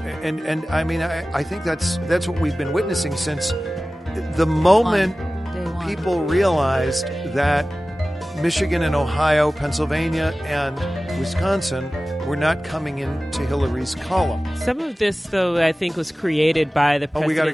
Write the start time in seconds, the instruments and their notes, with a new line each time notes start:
Already playing: kora D#3 C4 F4 G4 A#4, balafon G4
0.00 kora A#3 G5
0.12 analog synth bass D#3, kora F5, calabash thump, calabash click
0.27 kora D#5, calabash click
0.40 kora G4 D5
0.55 kora C5
0.68 analog synth bass D#2, kora A#3 D5, calabash thump
0.84 kora C5, calabash click
0.96 kora A#4, calabash click
1.11 kora A#3 A4, calabash click
1.24 kora G4, calabash thump
1.39 kora F4, calabash thump
1.52 kora D#4, calabash click
1.67 kora F4, calabash click
1.80 analog synth bass F2, kora F3, calabash thump
1.95 kora D5
2.09 analog synth bass F2, kora F4, calabash click
2.24 kora D5
2.36 kora F3, calabash thump, calabash click
2.52 kora C5
2.65 balafon A4
2.80 kora C4, balafon G4
2.93 analog synth bass F2, balafon A4, kora A4, calabash thump
3.21 kora F4, calabash click
3.37 kora C5, balafon C5
3.49 balafon A#4, calabash thump
3.65 kora F4, balafon C5
3.78 kora D5
3.93 calabash click
4.05 analog synth bass D#2, kora D#3, calabash thump
4.21 kora C5
4.34 analog synth bass D#2, kora D#4
4.49 kora C5
4.62 kora D#3, calabash thump, calabash click
4.77 kora A#4
5.05 kora A#3
5.18 analog synth bass D#2, kora G4, calabash thump
5.46 kora D#4, calabash click
5.62 kora A#4
5.74 calabash thump
5.90 kora D#4
6.02 balafon A4, kora C5
6.17 balafon G4, calabash click
6.30 analog synth bass F2, kora F3, balafon A4, calabash thump
6.46 kora D5
6.58 analog synth bass F2, kora F4, calabash click
6.74 balafon A#4, kora D5
6.86 kora F3, balafon C5, calabash thump, calabash click
7.03 kora C5, balafon D5
7.31 kora C4
7.43 analog synth bass F2, kora A4, calabash thump
7.71 kora F4, calabash click
7.88 kora C5
7.99 balafon D#5, calabash thump
8.15 kora F4
8.28 kora D5
8.38 balafon D5
8.43 calabash click
8.55 analog synth bass D#2, kora D#3, balafon D#5, calabash thump
8.71 kora F5
8.76 balafon C5
8.84 analog synth bass D#2, kora G5
8.94 balafon A#4
9.00 kora D#5
9.11 kora D#3 F5, calabash thump, calabash click
9.27 kora G5, calabash click
9.40 kora D#5, calabash click
9.55 kora A#3 F5, calabash click
9.67 analog synth bass D#2, kora D#5, calabash thump, calabash click
9.84 kora D5
9.95 kora D#4 C5, calabash click
10.11 kora A#4, calabash click
10.23 kora A4, calabash thump, calabash click
10.39 kora D#4 G4, calabash thump
10.52 kora F4, calabash click
10.67 kora D#4, calabash click
10.79 analog synth bass F2, kora F3, balafon C5, calabash thump
10.95 kora D5, balafon D5
11.07 analog synth bass F2, kora F4, balafon D#5, calabash click
11.23 kora D5, balafon D5
11.35 kora F3, balafon D#5, calabash thump, calabash click
11.52 kora C5, balafon D5
11.80 kora C4, balafon C5
11.91 analog synth bass F2, kora A4, balafon D5, calabash thump
12.10 balafon C5
12.20 kora F4, calabash click
12.36 balafon A4, kora C5
12.48 calabash thump
12.64 kora F4
12.78 kora D5
12.92 calabash click
13.04 analog synth bass D#2, kora D#3, calabash thump
13.21 kora C5
13.32 analog synth bass D#2, kora D#4, calabash click
13.60 kora D#3, calabash thump, calabash click
13.77 kora A#4
14.05 kora A#3
14.16 analog synth bass D#2, kora G4, balafon G5, calabash thump
14.45 kora D#4, calabash click
14.61 kora A#4, balafon D#5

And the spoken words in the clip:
and and I mean I, I think that's that's what we've been witnessing since the moment Day one. people realized that Michigan and Ohio, Pennsylvania, and Wisconsin were not coming into Hillary's column. Some of this, though, I think was created by the Oh, president we got to